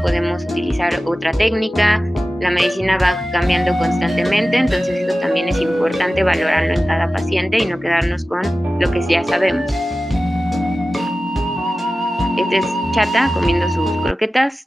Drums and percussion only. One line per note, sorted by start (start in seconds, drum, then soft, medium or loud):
0.07 kick loud
0.07 closed hi-hat medium
0.49 closed hi-hat medium
0.70 kick medium
0.91 cross-stick medium
0.91 closed hi-hat medium
1.33 kick medium
1.33 closed hi-hat medium
1.75 closed hi-hat medium
2.16 kick medium
2.16 closed hi-hat medium
2.58 cross-stick loud
2.58 closed hi-hat medium
3.00 kick medium
3.00 closed hi-hat medium
3.42 kick loud
3.42 closed hi-hat medium
3.84 closed hi-hat medium
4.25 cross-stick loud
4.25 closed hi-hat medium
4.67 kick medium
4.67 closed hi-hat medium
5.10 closed hi-hat medium
5.51 kick medium
5.51 closed hi-hat medium
5.92 cross-stick loud
5.92 closed hi-hat medium
6.34 closed hi-hat medium
6.76 kick loud
6.76 closed hi-hat medium
7.18 closed hi-hat medium
7.59 cross-stick loud
7.59 closed hi-hat medium
8.01 kick medium
8.01 closed hi-hat medium
8.44 closed hi-hat medium
8.85 kick medium
8.85 closed hi-hat medium
9.27 cross-stick loud
9.27 closed hi-hat medium
9.68 kick medium
9.68 open hi-hat medium
9.91 cross-stick soft
10.11 kick medium
10.11 closed hi-hat medium
10.52 closed hi-hat medium
10.94 cross-stick loud
10.94 closed hi-hat medium
11.36 kick medium
11.36 closed hi-hat medium
11.78 closed hi-hat medium
12.19 kick medium
12.19 closed hi-hat medium
12.61 cross-stick loud
12.61 closed hi-hat medium
13.03 open hi-hat medium
13.25 cross-stick soft
13.45 kick loud
13.45 closed hi-hat medium
13.86 closed hi-hat medium
14.08 kick medium